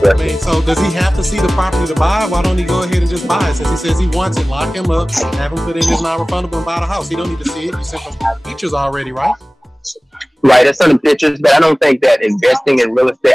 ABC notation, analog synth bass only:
X:1
M:4/4
L:1/16
Q:"Swing 16ths" 1/4=125
K:Ador
V:1 name="Analog synth bass" clef=bass
D,,3 D,,, z2 D,, z2 D,,, z A,,, z2 B,,, z | z3 F,,, z2 B,,, z6 z A,,, z | A,,,3 A,, z2 A,,, z2 A,, z E,, z2 A,,, z | z3 A,, z2 A,,, z3 D,, E,,4- E,, |
D,,3 D,,, z2 D,, z2 D,,, z A,,, z2 B,,, z | z3 F,,, z2 B,,, z6 z A,,, z |]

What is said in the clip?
I mean, so does he have to see the property to buy? Why don't he go ahead and just buy it? Since he says he wants it, lock him up, have him put in his non-refundable, and buy the house. He don't need to see it. You sent him pictures already, right? Right, sent him pictures, but I don't think that investing in real estate.